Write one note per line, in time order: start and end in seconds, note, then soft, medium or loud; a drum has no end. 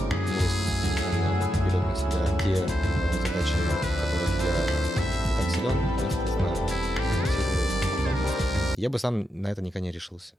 0.00 0.12 G1 medium
0.00 0.36 F#3 medium
0.00 0.13 G3 loud
0.00 0.36 A3 medium
0.00 0.13 A#3 loud
0.00 0.13 C4 medium
0.00 0.36 C#4 medium
0.00 0.13 D4 medium
0.00 0.13 D#4 loud
0.00 0.37 E4 medium
0.00 0.37 G#4 medium
0.00 0.12 C5 loud
0.11 0.30 F#2 loud
0.11 2.65 A3 medium
0.11 1.79 G#4 loud
0.11 2.65 F#5 medium
0.11 2.65 G#5 medium
0.11 2.65 E6 loud
0.11 finger snap medium
0.11 mid tom medium
0.27 shaker medium
0.37 0.85 F#2 medium
0.37 1.36 F#3 loud
0.37 1.36 A3 medium
0.37 1.37 C#4 medium
0.37 1.37 E4 medium
0.37 kick loud
0.37 open hi-hat medium
0.37 shaker medium
0.42 1.38 G#4 loud
0.55 open hi-hat soft
0.55 shaker soft
0.68 kick loud
0.83 1.02 C#2 loud
0.83 mid tom medium
0.83 open hi-hat soft
0.83 high conga loud
0.83 shaker medium
0.97 finger snap medium
0.97 open hi-hat medium
0.97 shaker medium
1.12 1.47 F#2 medium
1.12 open hi-hat soft
1.12 shaker soft
1.25 high conga medium
1.25 low conga medium
1.39 1.78 F#3 medium
1.39 1.79 A3 medium
1.39 1.80 C#4 medium
1.39 1.80 E4 medium
1.39 1.80 G#4 medium
1.39 open hi-hat soft
1.39 low conga medium
1.39 shaker medium
1.54 1.89 F#2 medium
1.54 kick loud
1.54 mid tom medium
1.54 open hi-hat medium
1.54 shaker medium
1.69 open hi-hat soft
1.69 shaker soft
1.80 2.64 F#3 medium
1.80 2.64 A3 medium
1.80 2.65 C#4 medium
1.80 2.65 E4 medium
1.80 kick medium
1.84 2.66 F#4 loud
1.98 2.41 C#2 medium
1.98 open hi-hat soft
1.98 shaker medium
2.11 open hi-hat medium
2.11 shaker medium
2.26 mid tom medium
2.26 open hi-hat soft
2.26 shaker soft
2.39 2.59 F#2 medium
2.39 finger snap medium
2.39 kick medium
2.55 open hi-hat soft
2.55 shaker medium
2.65 3.14 D2 loud
2.65 3.64 F3 medium
2.65 3.65 C4 medium
2.65 3.66 D4 medium
2.65 3.66 E4 medium
2.65 4.95 D5 medium
2.65 4.95 E6 medium
2.65 kick loud
2.65 open hi-hat medium
2.65 shaker medium
2.70 3.67 A4 loud
2.70 3.22 C5 medium
2.83 mid tom medium
2.83 open hi-hat soft
2.83 shaker soft
2.96 kick loud
3.12 3.30 A1 loud
3.12 open hi-hat soft
3.12 high conga medium
3.12 shaker medium
3.25 3.85 C5 loud
3.25 finger snap medium
3.25 open hi-hat medium
3.25 shaker medium
3.41 3.75 D2 medium
3.41 open hi-hat soft
3.41 shaker soft
3.54 mid tom medium
3.54 high conga medium
3.54 low conga medium
3.67 4.35 F3 loud
3.67 4.36 C4 medium
3.67 4.36 D4 medium
3.67 4.37 E4 medium
3.67 open hi-hat soft
3.67 low conga medium
3.67 shaker medium
3.72 4.38 B4 loud
3.82 4.18 D2 medium
3.82 4.42 B4 loud
3.82 kick loud
3.82 open hi-hat medium
3.82 shaker medium
3.98 open hi-hat soft
3.98 shaker soft
4.26 4.70 A1 medium
4.26 mid tom medium
4.26 open hi-hat soft
4.26 shaker medium
4.38 4.93 F3 medium
4.38 4.93 C4 medium
4.38 4.93 D4 medium
4.38 4.94 E4 medium
4.38 4.94 A4 medium
4.38 5.00 C5 loud
4.38 open hi-hat medium
4.38 shaker medium
4.55 open hi-hat soft
4.55 low conga medium
4.55 shaker soft
4.68 4.88 D2 loud
4.68 finger snap medium
4.84 shaker medium
4.94 5.42 A1 loud
4.94 5.93 G3 medium
4.94 5.93 B3 medium
4.94 5.94 C4 medium
4.94 5.95 E4 loud
4.94 7.23 A4 medium
4.94 7.23 G5 medium
4.94 8.75 A5 medium
4.94 7.23 B5 medium
4.94 kick loud
4.94 mid tom medium
4.94 open hi-hat medium
4.94 shaker medium
4.98 5.95 A4 loud
4.98 5.55 E5 loud
5.12 open hi-hat soft
5.12 shaker soft
5.25 kick loud
5.41 5.59 E2 loud
5.41 open hi-hat soft
5.41 high conga medium
5.41 shaker medium
5.54 finger snap medium
5.54 open hi-hat medium
5.54 shaker medium
5.69 6.04 A1 medium
5.69 mid tom medium
5.69 open hi-hat soft
5.69 shaker soft
5.83 high conga medium
5.83 low conga medium
5.97 6.36 G3 medium
5.97 6.37 B3 medium
5.97 6.37 C4 medium
5.97 6.37 E4 medium
5.97 6.38 B4 medium
5.97 open hi-hat soft
5.97 low conga medium
5.97 shaker medium
6.11 6.47 A1 loud
6.11 kick loud
6.11 open hi-hat medium
6.11 shaker medium
6.27 open hi-hat soft
6.27 shaker soft
6.37 7.21 G3 medium
6.37 7.22 B3 medium
6.37 7.22 C4 medium
6.37 7.23 E4 medium
6.37 kick medium
6.37 mid tom medium
6.42 7.23 G4 loud
6.55 6.98 E1 medium
6.55 open hi-hat soft
6.55 shaker medium
6.68 7.00 E4 loud
6.68 open hi-hat medium
6.68 shaker medium
6.83 open hi-hat soft
6.83 shaker soft
6.96 7.16 A1 loud
6.96 7.29 G4 loud
6.96 finger snap medium
7.12 mid tom medium
7.12 open hi-hat soft
7.12 shaker medium
7.23 7.71 C2 loud
7.23 8.21 G3 loud
7.23 8.22 C4 medium
7.23 8.23 D4 medium
7.23 8.23 D#4 medium
7.23 8.75 A#4 medium
7.23 8.75 D6 medium
7.23 kick loud
7.23 open hi-hat medium
7.23 shaker medium
7.27 8.24 A#4 loud
7.27 8.07 D5 loud
7.41 open hi-hat soft
7.41 shaker soft
7.54 kick loud
7.69 7.87 G1 loud
7.69 open hi-hat soft
7.69 high conga medium
7.69 shaker medium
7.82 finger snap medium
7.82 mid tom medium
7.82 open hi-hat medium
7.82 shaker medium
7.98 8.33 C2 medium
7.98 open hi-hat soft
7.98 shaker soft
8.06 8.15 C5 medium
8.11 8.75 A#4 loud
8.11 high conga medium
8.11 low conga medium
8.24 8.75 G3 loud
8.24 8.75 C4 medium
8.24 8.75 D4 medium
8.24 8.75 D#4 medium
8.24 open hi-hat soft
8.24 low conga medium
8.24 shaker medium
8.29 8.75 C5 loud
8.39 8.75 C2 loud
8.39 kick loud
8.39 open hi-hat medium
8.39 shaker medium
8.55 mid tom medium
8.55 open hi-hat soft
8.55 shaker soft